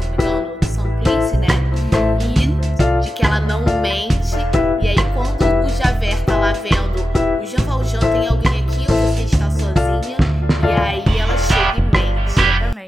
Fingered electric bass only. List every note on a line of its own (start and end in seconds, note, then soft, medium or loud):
0.00 0.36 E1 medium
0.63 1.23 A1 medium
1.33 1.47 B1 medium
1.49 1.87 C2 medium
1.93 2.30 A1 medium
2.37 2.74 D2 medium
2.80 3.03 C2 medium
3.23 3.99 D2 medium
4.11 4.72 E1 medium
4.82 4.96 F1 medium
4.97 5.35 G1 medium
5.41 5.79 F1 medium
5.85 6.22 E1 loud
6.28 6.52 G1 medium
6.71 7.32 E1 medium
7.59 8.20 A1 medium
8.30 8.44 B1 medium
8.45 8.83 C2 medium
8.89 9.27 A1 medium
9.33 9.71 D2 medium
9.76 10.00 C2 medium
10.20 10.95 D2 medium
11.07 11.68 E1 loud
11.78 11.92 F1 medium
11.93 12.31 G1 medium
12.37 12.73 F1 medium